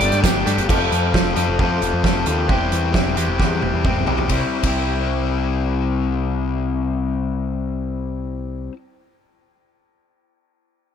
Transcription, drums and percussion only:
0.00 closed hi-hat
0.12 closed hi-hat
0.24 kick, snare, closed hi-hat, tambourine
0.47 closed hi-hat
0.58 closed hi-hat
0.69 kick, crash
0.92 closed hi-hat
1.14 kick, snare
1.36 closed hi-hat
1.59 kick
1.82 closed hi-hat
2.04 kick, snare
2.26 closed hi-hat
2.49 kick
2.72 closed hi-hat
2.94 kick, snare
3.17 closed hi-hat
3.40 kick, snare
3.62 high tom
3.85 kick, mid tom
3.96 mid tom
4.07 floor tom
4.18 floor tom
4.29 kick, ride
4.63 kick, ride

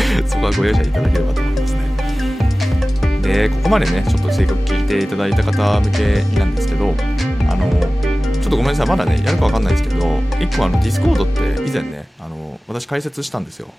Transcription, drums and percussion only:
0.01 closed hi-hat
0.32 cross-stick, closed hi-hat
0.53 clap, closed hi-hat
0.74 kick
0.84 closed hi-hat
1.05 kick
1.15 cross-stick, closed hi-hat
1.36 closed hi-hat
1.57 closed hi-hat
1.68 closed hi-hat
1.99 cross-stick, closed hi-hat
2.09 closed hi-hat
2.19 closed hi-hat
2.40 kick
2.51 closed hi-hat
2.61 clap
2.72 kick
2.82 cross-stick, closed hi-hat, open hi-hat
2.89 closed hi-hat
2.96 closed hi-hat
3.03 kick, closed hi-hat
3.24 closed hi-hat
3.34 closed hi-hat
3.65 cross-stick, closed hi-hat
3.86 clap, closed hi-hat
4.07 kick
4.17 closed hi-hat
4.38 kick
4.49 cross-stick, closed hi-hat
4.69 closed hi-hat
4.90 closed hi-hat
5.01 closed hi-hat
5.32 kick, closed hi-hat
5.42 closed hi-hat
5.53 closed hi-hat
5.74 kick
5.84 closed hi-hat
5.95 clap
6.05 kick
6.15 open hi-hat
6.36 kick, closed hi-hat
6.57 closed hi-hat
6.68 closed hi-hat
6.99 cross-stick, closed hi-hat
7.19 clap, closed hi-hat
7.40 kick
7.51 closed hi-hat
7.72 kick
7.82 cross-stick, closed hi-hat
8.03 closed hi-hat
8.24 closed hi-hat
8.34 closed hi-hat
8.65 cross-stick, closed hi-hat
8.76 closed hi-hat
8.86 closed hi-hat
9.07 kick
9.17 closed hi-hat
9.28 clap
9.38 kick
9.49 cross-stick, closed hi-hat, open hi-hat
9.56 closed hi-hat
9.63 closed hi-hat
9.69 kick, closed hi-hat
9.90 closed hi-hat
10.01 closed hi-hat
10.32 cross-stick, closed hi-hat
10.53 clap, closed hi-hat
10.74 kick
10.84 closed hi-hat
11.05 kick
11.15 cross-stick, closed hi-hat
11.36 closed hi-hat
11.57 closed hi-hat
11.68 closed hi-hat

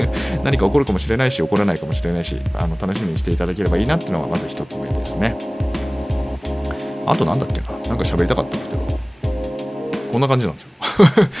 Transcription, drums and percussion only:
0.02 kick
0.16 finger snap, snare, closed hi-hat
0.52 kick, closed hi-hat
0.87 closed hi-hat
1.07 closed hi-hat
1.22 closed hi-hat
1.56 finger snap, snare, closed hi-hat
1.76 closed hi-hat
1.92 kick, closed hi-hat
2.26 closed hi-hat
2.46 kick
2.61 kick, closed hi-hat
2.95 finger snap, snare, closed hi-hat
3.16 kick
3.31 kick, closed hi-hat
3.66 kick, closed hi-hat
3.86 closed hi-hat
4.01 closed hi-hat
4.35 finger snap, snare, closed hi-hat
4.55 closed hi-hat
4.71 closed hi-hat
4.91 kick
5.05 closed hi-hat
5.40 closed hi-hat
5.60 kick
5.75 finger snap, snare, closed hi-hat
6.10 kick, closed hi-hat
6.45 closed hi-hat
6.65 closed hi-hat
6.80 closed hi-hat
7.14 finger snap, snare, closed hi-hat
7.34 closed hi-hat
7.50 kick, closed hi-hat
7.85 closed hi-hat
8.04 kick
8.19 kick, closed hi-hat
8.54 finger snap, snare, closed hi-hat
8.74 kick
8.89 kick, closed hi-hat
9.24 kick, closed hi-hat
9.44 closed hi-hat
9.59 closed hi-hat
9.93 finger snap, snare, closed hi-hat
10.13 closed hi-hat

